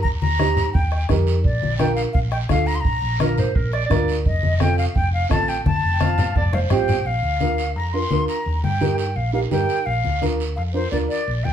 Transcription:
0.02 D#2 A#5, bombo low, long guiro
0.21 D#2 A#5, high conga
0.39 D#4 G4 C5, bombo rim, high conga, short guiro
0.57 low conga, short guiro
0.73 D#2 G5, bombo low, long guiro
0.92 bombo rim
1.09 F2 D#4 G4 A#4, bombo low, bombo rim, high conga, low conga, short guiro
1.27 short guiro
1.44 A#1 D5, bombo low, long guiro
1.62 A#1, high conga
1.78 D4 F4 A#4 G5, bombo rim, high conga, short guiro
1.96 F5, short guiro
2.13 A#1 F5, bombo low, long guiro
2.32 G5, bombo rim
2.49 D2 D4 F4 A4 F5, bombo low, bombo rim, high conga, short guiro
2.67 A#5, short guiro
2.75 C6
2.81 A#1 A#5
2.85 bombo low, long guiro
3.02 A#1
3.20 D4 F4 A#4, bombo rim, high conga, short guiro
3.38 C5, low conga, short guiro
3.55 A#1 A#4, bombo low, long guiro
3.73 D5, bombo rim
3.86 D4 D5
3.90 D2 F4 A#4, bombo low, bombo rim, high conga, low conga, short guiro
4.08 short guiro
4.25 F1 D#5, bombo low, long guiro
4.43 F1, high conga
4.60 C4 F4 A4 G5, bombo rim, high conga, short guiro
4.78 F5, short guiro
4.95 F1 G5, bombo low, long guiro
5.13 F5
5.29 A1 C4 F4 A4 A5, bombo low, bombo rim, high conga, short guiro
5.48 G5, short guiro
5.65 F1 A5, bombo low, high conga, long guiro
5.83 F1
5.93 G5
6.00 C4 F4 C5 F5, bombo rim, high conga, short guiro
6.18 low conga, short guiro
6.35 F1 D5, bombo low, low conga, long guiro
6.53 C5 F5, bombo rim, low conga
6.70 A1 C4 F4 G4 C5 G5, bombo rim, low conga, short guiro
6.88 low conga, short guiro
7.05 A#1 F5, long guiro
7.23 D2
7.40 D4 F4 A#4, high conga, short guiro
7.58 short guiro
7.76 F2 A#5, long guiro
7.93 D4 F4 A#4 C6
8.11 D2 D4 F4 A#4, high conga, short guiro
8.28 A#5, short guiro
8.46 D#2, long guiro
8.63 G2 G5, high conga
8.81 D#4 G4 A#4, high conga, short guiro
8.98 G5, short guiro
9.16 A#1 F5, long guiro
9.33 D#4 G4 A#4 F5
9.51 G2 D#4 G4 A#4 G5, high conga, short guiro
9.69 short guiro
9.86 A#1 F5, long guiro
10.04 D2, high conga
10.21 D4 F4 A#4, high conga, short guiro
10.40 short guiro
10.56 F2 F5, long guiro
10.73 D4 F4 A#4 C5
10.91 D2 D4 F4 A#4 D5, high conga, short guiro
11.09 D5, short guiro
11.28 A#1, long guiro
11.44 D2 G5, high conga

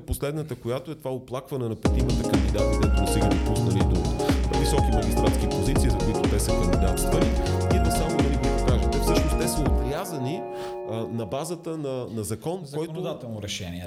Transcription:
1.85 A#3 C4 C#4 D#4 G#4, kick, closed hi-hat, shaker
1.99 C#4, closed hi-hat, low conga, shaker
2.09 A#1 A#3, open hi-hat, high conga
2.24 C4 C#4 D#4 G#4, closed hi-hat, shaker
2.34 A#3, kick, snare, closed hi-hat, shaker
2.39 G#5
2.48 closed hi-hat, high conga, low conga, shaker
2.58 A#1 C4 C#4 D#4 F4 G#4 C#5, open hi-hat
2.73 closed hi-hat, shaker
2.82 G#3 F5, kick, closed hi-hat, high conga, shaker
2.97 C4 C#4 D#4 G#4, closed hi-hat, shaker
3.07 A#1 A#4, open hi-hat
3.21 C4 C#4 D#4 G#4 F5, closed hi-hat, high conga, low conga, shaker
3.31 A#3 F5, kick, snare, closed hi-hat, shaker
3.46 A#1 D4 F#4 G#4, closed hi-hat, shaker
3.56 A#2 F#3 A#3, open hi-hat, high conga
3.70 closed hi-hat, shaker
3.80 A#3 D4 F#4 G#4, kick, closed hi-hat, shaker
3.95 open hi-hat, low conga, shaker
4.04 A#1 E4 D5, open hi-hat, high conga
4.19 D4 F#4 G#4, closed hi-hat, shaker
4.29 G#3, kick, snare, closed hi-hat, shaker
4.43 closed hi-hat, high conga, low conga, shaker
4.53 A#1 D4 F#4 G#4 A#4 G#5, snare, open hi-hat
4.68 closed hi-hat, shaker
4.77 A#3, kick, closed hi-hat, high conga, shaker
4.92 F#1 D4 F#4 G#4, closed hi-hat, shaker
5.02 A#1 A#3, open hi-hat
5.16 D4 F#4 G#4, closed hi-hat, high conga, shaker
5.26 A#3, kick, snare, closed hi-hat, shaker
5.41 A#1 D4 F#4 G#4, closed hi-hat, shaker
5.51 E4, open hi-hat, high conga
5.65 D#1, closed hi-hat, shaker
5.75 F#3 G#3 C#4 F4 F#4 G#4 A#4 C#5 F5, kick, closed hi-hat, shaker
5.89 C#5, closed hi-hat, low conga, shaker
6.00 D#1 A#4, open hi-hat, high conga
6.14 C#4 F4 F#4 G#4, closed hi-hat, shaker
6.24 A#3, kick, snare, closed hi-hat, shaker
6.39 closed hi-hat, high conga, low conga, shaker
6.48 D#1 A#3 C#4 F4 F#4 G#4 C#5 F5, open hi-hat
6.63 closed hi-hat, shaker
6.73 A#3 F5, kick, closed hi-hat, high conga, shaker
6.87 C#4 F4 F#4 G#4, closed hi-hat, shaker
6.97 D#1 F4, open hi-hat
7.12 C#4 F4 F#4 G#4 C#5, closed hi-hat, high conga, low conga, shaker
7.21 G#3, kick, snare, closed hi-hat, shaker
7.36 D#1 C#4 F4 F#4 G#4, closed hi-hat, shaker
7.46 F#2 A#4, open hi-hat, high conga
7.61 closed hi-hat, shaker
7.70 A#3 F4 G#4 F5, kick, closed hi-hat, shaker
7.85 F5, open hi-hat, low conga, shaker
7.95 F#1 A#3, open hi-hat, high conga
7.99 A#5
8.09 A#3 F4 G#4, closed hi-hat, shaker
8.19 A#3, kick, snare, closed hi-hat, shaker
8.33 closed hi-hat, high conga, low conga, shaker
8.43 F#1 A#3 F4 G#4, snare, open hi-hat
8.58 closed hi-hat, shaker
8.68 G#3, kick, closed hi-hat, high conga, shaker
8.82 C#2 A#3 F4 G#4, closed hi-hat, shaker
8.92 F#1 A#4, open hi-hat
9.06 A#3 F4 G#4 D#5, closed hi-hat, high conga, shaker
9.17 A#3, kick, snare, closed hi-hat, shaker
9.31 F#1 A#3 F4 G#4, closed hi-hat, shaker
9.41 A#3, open hi-hat, high conga
9.56 F#1, closed hi-hat, shaker
9.65 A#1 A#3 D4 F#4 G#4 A#4 C#5 F#5, kick
9.74 D5
9.82 G#5

